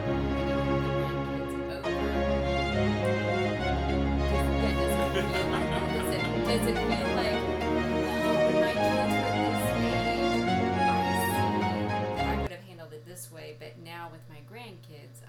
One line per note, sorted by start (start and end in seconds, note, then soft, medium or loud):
0.04 1.64 C#2 medium
0.04 1.64 C#3 medium
0.04 1.60 C#4 soft
0.04 1.60 F4 soft
0.04 1.61 G#4 medium
0.04 1.61 C#5 medium
0.04 1.52 C#5 medium
1.83 2.68 C#2 medium
1.83 2.68 C#3 medium
1.83 1.98 F3 medium
1.83 1.97 F4 medium
1.83 1.98 F4 medium
1.83 1.98 C#5 medium
1.83 1.92 D#5 medium
1.98 2.14 G#3 soft
1.98 2.14 C#4 soft
1.98 2.13 G#4 soft
1.98 2.13 F5 soft
2.13 2.28 F3 soft
2.13 2.28 F4 soft
2.13 2.29 F4 medium
2.13 2.29 C#5 medium
2.13 2.43 C#5 medium
2.27 2.43 G#3 soft
2.27 2.43 C#4 soft
2.27 2.44 G#4 soft
2.27 2.44 F5 soft
2.42 2.56 F3 soft
2.42 2.56 F4 soft
2.42 2.57 F4 soft
2.42 2.57 C#5 soft
2.42 2.72 F5 medium
2.57 2.72 G#3 soft
2.57 2.72 C#4 soft
2.57 2.73 G#4 soft
2.57 2.73 F5 soft
2.71 3.57 G#1 medium
2.71 3.57 G#2 medium
2.71 2.86 F#3 medium
2.71 2.86 F#4 soft
2.71 2.86 F#4 medium
2.71 2.86 C5 medium
2.71 3.01 D#5 medium
2.86 3.01 G#3 soft
2.86 3.01 D#4 soft
2.86 3.01 G#4 soft
2.86 3.01 D#5 soft
3.01 3.16 F#3 soft
3.01 3.15 F#4 soft
3.01 3.16 F#4 medium
3.01 3.29 C5 medium
3.01 3.16 C5 soft
3.15 3.30 G#3 soft
3.15 3.30 D#4 soft
3.15 3.31 G#4 soft
3.15 3.31 D#5 soft
3.30 3.43 F#3 soft
3.30 3.43 F#4 medium
3.30 3.44 F#4 soft
3.30 3.44 C5 soft
3.30 3.45 F5 medium
3.45 3.58 G#3 soft
3.45 3.59 D#4 soft
3.45 3.60 G#4 soft
3.45 3.59 D#5 medium
3.45 3.60 D#5 soft
3.59 5.33 C#2 medium
3.59 5.32 C#3 medium
3.59 3.72 G#3 medium
3.59 3.72 F4 medium
3.59 3.73 F4 medium
3.59 3.73 C#5 medium
3.59 3.67 F#5 medium
3.73 3.87 F3 soft
3.73 3.87 C#4 soft
3.73 3.89 G#4 soft
3.73 3.88 F5 soft
3.88 4.02 G#3 soft
3.88 4.02 F4 soft
3.88 4.03 F4 soft
3.88 4.03 C#5 soft
3.88 3.96 F5 medium
4.02 4.16 F3 soft
4.02 4.16 C#4 soft
4.02 4.18 G#4 medium
4.02 4.18 F5 soft
4.16 4.29 G#3 soft
4.16 4.29 F4 soft
4.16 4.30 F4 soft
4.16 4.30 C#5 soft
4.16 4.31 D#5 medium
4.31 4.46 F3 soft
4.31 4.46 C#4 soft
4.31 4.46 G#4 soft
4.31 4.39 C#5 medium
4.31 4.46 F5 soft
4.46 4.60 G#3 soft
4.46 4.60 F4 soft
4.46 4.61 F4 soft
4.46 4.60 C#5 medium
4.46 5.31 C#5 medium
4.60 4.75 F3 soft
4.60 4.75 C#4 soft
4.60 4.75 G#4 soft
4.60 4.75 F5 soft
4.74 4.88 G#3 soft
4.74 4.88 F4 medium
4.74 4.88 F4 soft
4.74 4.88 C#5 medium
4.89 5.04 F3 soft
4.89 5.04 C#4 soft
4.89 5.04 G#4 soft
4.89 5.04 F5 soft
5.03 5.18 G#3 medium
5.03 5.18 F4 medium
5.03 5.19 F4 medium
5.03 5.20 C#5 soft
5.17 5.32 F3 soft
5.17 5.32 C#4 soft
5.17 5.33 G#4 soft
5.17 5.33 F5 soft
5.32 6.18 D#2 medium
5.32 6.19 D#3 medium
5.32 5.46 F#3 medium
5.32 5.46 D#4 medium
5.32 5.46 A#4 medium
5.32 5.41 F5 medium
5.47 5.62 A#3 soft
5.47 5.62 F#4 soft
5.47 5.62 D#5 soft
5.61 5.75 F#3 soft
5.61 5.76 D#4 soft
5.61 5.76 A#4 soft
5.61 5.69 D#5 medium
5.76 5.90 A#3 soft
5.76 5.90 F#4 soft
5.76 5.91 F#4 soft
5.76 5.91 D#5 soft
5.89 6.03 F#3 soft
5.89 6.03 D#4 soft
5.89 6.04 D#4 soft
5.89 6.04 A#4 soft
5.89 5.97 F#5 medium
6.05 6.19 A#3 medium
6.05 6.19 F#4 soft
6.05 6.19 F#4 medium
6.05 6.19 D#5 soft
6.18 7.04 A#1 medium
6.18 7.04 A#2 medium
6.18 6.32 G#3 soft
6.18 6.32 D4 soft
6.18 6.32 F4 medium
6.18 6.32 A#4 medium
6.18 6.27 F5 medium
6.32 6.47 A#3 medium
6.32 6.47 F4 medium
6.32 6.48 G#4 medium
6.32 6.48 D5 medium
6.47 6.61 G#3 medium
6.47 6.61 D4 soft
6.47 6.61 F4 medium
6.47 6.61 A#4 medium
6.47 6.56 D5 medium
6.62 6.76 A#3 soft
6.62 6.76 F4 soft
6.62 6.76 G#4 soft
6.62 6.76 D5 soft
6.75 6.89 G#3 medium
6.75 6.89 D4 medium
6.75 6.89 F4 medium
6.75 6.89 A#4 soft
6.75 6.81 F#5 medium
6.89 7.05 A#3 medium
6.89 7.05 F4 soft
6.89 7.04 G#4 medium
6.89 7.04 D5 soft
6.89 6.96 F5 medium
7.03 8.72 D#2 medium
7.03 7.18 F#3 medium
7.03 7.17 D#4 medium
7.03 7.18 D#4 medium
7.03 7.17 A#4 medium
7.03 7.11 G#5 medium
7.18 7.34 A#3 soft
7.18 7.33 F#4 medium
7.18 7.34 F#4 medium
7.18 7.33 D#5 medium
7.33 7.48 F#3 medium
7.33 7.48 D#4 soft
7.33 7.48 D#4 medium
7.33 7.48 A#4 medium
7.33 7.41 F#5 medium
7.46 7.62 A#3 medium
7.46 7.61 F#4 soft
7.46 7.62 F#4 medium
7.46 7.61 D#5 soft
7.61 7.75 F#3 soft
7.61 7.75 D#4 medium
7.61 7.76 D#4 soft
7.61 7.75 A#4 soft
7.61 7.66 F5 medium
7.76 7.91 A#3 medium
7.76 7.90 F#4 medium
7.76 7.91 F#4 medium
7.76 7.90 D#5 medium
7.90 8.05 F#3 medium
7.90 8.05 D#4 medium
7.90 8.05 A#4 medium
7.90 8.74 D#5 medium
8.04 8.19 A#3 medium
8.04 8.19 F#4 soft
8.04 8.19 F#4 medium
8.04 8.19 D#5 medium
8.19 8.32 F#3 medium
8.19 8.32 D#4 soft
8.19 8.32 D#4 medium
8.19 8.33 A#4 medium
8.33 8.47 A#3 medium
8.33 8.47 F#4 soft
8.33 8.48 F#4 medium
8.33 8.48 D#5 medium
8.47 8.61 F#3 medium
8.47 8.61 D#4 medium
8.47 8.62 D#4 medium
8.47 8.61 A#4 medium
8.61 8.76 A#3 medium
8.61 8.75 F#4 medium
8.61 8.76 F#4 medium
8.61 8.75 D#5 medium
8.74 9.59 G#1 medium
8.74 9.59 G#2 medium
8.74 8.89 G#3 medium
8.74 8.88 C4 medium
8.74 8.89 D#4 medium
8.74 8.88 G#4 medium
8.74 9.05 G#5 medium
8.89 9.04 C4 medium
8.89 9.03 D#4 medium
8.89 9.04 C5 medium
9.04 9.18 G#3 medium
9.04 9.18 C4 medium
9.04 9.19 D#4 medium
9.04 9.18 G#4 medium
9.04 9.33 F5 medium
9.17 9.33 C4 medium
9.17 9.32 D#4 medium
9.17 9.32 C5 medium
9.31 9.46 G#3 medium
9.31 9.45 C4 medium
9.31 9.46 D#4 medium
9.31 9.45 G#4 medium
9.31 9.48 F#5 medium
9.46 9.62 C4 medium
9.46 9.61 D#4 medium
9.46 9.61 C5 medium
9.46 9.61 F5 medium
9.60 10.46 A#1 medium
9.60 10.46 A#2 medium
9.60 9.75 F3 medium
9.60 9.75 C#4 medium
9.60 9.74 F4 medium
9.60 9.74 C#5 medium
9.60 9.89 D#5 medium
9.75 9.90 A#3 medium
9.75 9.90 F4 medium
9.75 9.89 A#4 medium
9.75 9.89 F5 medium
9.89 10.04 F3 medium
9.89 10.04 C#4 medium
9.89 10.04 F4 medium
9.89 10.04 C#5 medium
9.89 10.18 F5 medium
10.03 10.18 A#3 soft
10.03 10.18 F4 soft
10.03 10.17 A#4 medium
10.03 10.18 F5 soft
10.18 10.31 F3 medium
10.18 10.31 C#4 medium
10.18 10.31 F4 soft
10.18 10.31 C#5 medium
10.18 10.46 F5 medium
10.32 10.46 A#3 medium
10.32 10.47 F4 medium
10.32 10.46 A#4 medium
10.32 10.47 F5 medium
10.46 11.32 F#1 medium
10.46 11.32 F#2 medium
10.46 10.60 F#3 medium
10.46 10.59 C#4 medium
10.46 10.59 F#4 medium
10.46 10.59 C#5 medium
10.46 10.55 F#5 medium
10.60 10.75 A#3 soft
10.60 10.75 F#4 soft
10.60 10.74 A#4 soft
10.60 10.74 F#5 medium
10.74 10.89 F#3 medium
10.74 10.90 C#4 medium
10.74 10.89 F#4 soft
10.74 10.89 C#5 medium
10.74 11.03 G#5 medium
10.89 11.04 A#3 soft
10.89 11.04 F#4 medium
10.89 11.04 A#4 medium
10.89 11.03 F#5 soft
11.02 11.17 F#3 soft
11.02 11.17 C#4 soft
11.02 11.16 F#4 soft
11.02 11.16 C#5 soft
11.02 11.32 A#5 medium
11.17 11.33 A#3 medium
11.17 11.33 F#4 soft
11.17 11.32 A#4 medium
11.17 11.32 F#5 soft
11.31 12.18 G#1 medium
11.31 12.19 G#2 medium
11.31 11.46 F#3 soft
11.31 11.46 C4 soft
11.31 11.45 D#4 medium
11.31 11.44 G#4 medium
11.31 11.41 G#5 medium
11.44 11.61 G#3 soft
11.44 11.61 D#4 soft
11.44 11.59 F#4 soft
11.44 11.59 C5 soft
11.58 11.75 F#3 soft
11.58 11.75 C4 soft
11.58 11.74 D#4 soft
11.58 11.74 G#4 medium
11.58 11.69 F#5 medium
11.72 11.89 G#3 soft
11.72 11.89 D#4 soft
11.72 11.88 F#4 soft
11.72 11.88 C5 soft
11.87 12.03 F#3 soft
11.87 12.03 C4 medium
11.87 12.01 D#4 soft
11.87 12.01 G#4 soft
11.87 11.97 G#5 medium
12.02 12.18 G#3 soft
12.02 12.18 D#4 soft
12.02 12.17 F#4 soft
12.02 12.17 C5 soft
12.16 12.47 C#2 medium
12.16 12.32 F3 medium
12.16 12.32 C#4 medium
12.16 12.31 G#4 soft
12.16 12.27 F5 medium
12.32 12.47 G#3 soft
12.32 12.47 F4 soft
12.32 12.47 C#5 soft